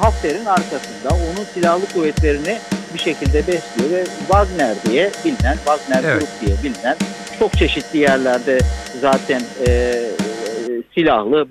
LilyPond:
\new DrumStaff \with { instrumentName = "Drums" } \drummode { \time 4/4 \tempo 4 = 112 <bd cymr>8 cymr8 <cymr sn>8 cymr8 <bd cymr>8 cymr8 <cymr sn>8 cymr16 sn16 | <bd cymr>8 cymr8 <cymr sn>8 cymr8 <bd cymr>16 sn16 cymr8 <cymr sn>8 cymr16 sn16 | <bd cymr>8 cymr8 <cymr sn>8 cymr8 <bd cymr>16 sn16 cymr8 <cymr sn>8 cymr8 | <bd cymr>8 cymr8 <cymr sn>8 cymr8 <bd cymr>8 cymr8 <cymr sn>8 cymr8 |
<bd cymr>8 cymr8 <cymr sn>8 cymr8 <bd cymr>8 cymr8 <cymr sn>8 cymr8 | }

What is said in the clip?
Hafter'in arkasında onun silahlı kuvvetlerini bir şekilde besliyor ve Wagner diye bilinen, Wagner Evet. Group diye bilinen çok çeşitli yerlerde zaten e, e, silahlı